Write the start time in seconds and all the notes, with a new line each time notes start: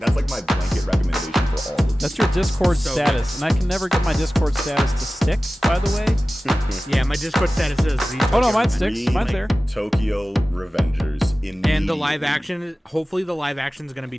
0.07 kick, closed hi-hat
0.18 closed hi-hat
0.28 open hi-hat
0.39 closed hi-hat
0.50 kick, clap, closed hi-hat
0.61 open hi-hat
0.71 kick, open hi-hat
0.82 closed hi-hat
0.93 kick, closed hi-hat
1.03 closed hi-hat
1.14 clap, open hi-hat
1.25 closed hi-hat
1.36 kick, clap, closed hi-hat
1.46 closed hi-hat
1.57 open hi-hat
1.68 closed hi-hat
1.78 kick, closed hi-hat, shaker
1.89 closed hi-hat, shaker
2.00 open hi-hat
2.10 closed hi-hat, shaker
2.21 kick, clap, closed hi-hat, shaker
2.32 closed hi-hat, shaker
2.43 kick, open hi-hat
2.54 closed hi-hat, shaker
2.64 kick, closed hi-hat, shaker
2.74 closed hi-hat, shaker
2.86 open hi-hat
2.96 closed hi-hat, shaker
3.07 kick, clap, closed hi-hat, shaker
3.18 closed hi-hat, shaker
3.29 open hi-hat
3.39 closed hi-hat, shaker
3.50 kick, closed hi-hat, shaker
3.61 closed hi-hat, shaker
3.71 open hi-hat
3.82 closed hi-hat, shaker
3.92 kick, clap, closed hi-hat, shaker
4.04 open hi-hat, shaker
4.14 kick, open hi-hat
4.25 closed hi-hat, shaker
4.35 kick, closed hi-hat, shaker
4.46 closed hi-hat, shaker
4.57 clap, open hi-hat
4.68 closed hi-hat, shaker
4.79 kick, clap, closed hi-hat, shaker
4.89 closed hi-hat, shaker
5.00 open hi-hat
5.10 closed hi-hat, shaker
5.21 kick, closed hi-hat, shaker
5.32 closed hi-hat, shaker
5.43 open hi-hat
5.54 closed hi-hat, shaker
5.64 kick, clap, closed hi-hat, shaker
5.75 closed hi-hat, shaker
5.86 kick, open hi-hat
5.96 closed hi-hat, shaker
6.07 kick, closed hi-hat, shaker
6.18 closed hi-hat, shaker
6.29 open hi-hat
6.38 closed hi-hat, shaker
6.50 kick, clap, closed hi-hat, shaker
6.61 closed hi-hat, shaker
6.71 open hi-hat
6.82 closed hi-hat, shaker
6.93 kick, closed hi-hat, shaker
7.03 closed hi-hat, shaker
7.14 open hi-hat
7.25 closed hi-hat, shaker
7.36 kick, clap, closed hi-hat, shaker
7.46 open hi-hat, shaker
7.57 kick, open hi-hat
7.68 closed hi-hat, shaker
7.78 kick, closed hi-hat, shaker
7.89 closed hi-hat, shaker
8.00 clap, open hi-hat
8.11 closed hi-hat, shaker
8.21 kick, clap, closed hi-hat, shaker
8.32 closed hi-hat, shaker
8.43 open hi-hat
8.53 closed hi-hat, shaker
8.64 kick
9.07 kick
9.28 kick
9.50 kick
9.93 kick
10.36 kick
10.78 kick
11.00 kick
11.21 kick
11.64 kick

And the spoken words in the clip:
That's like my blanket recommendation for all of That's you. That's your Discord So status, good. and I can never get my Discord status to stick. By the way, Yeah, my Discord status says read oh Tokyo no, mine Revengers. sticks. Read, Mine's like- there. Tokyo Revengers in And the live action, hopefully the live action is going to be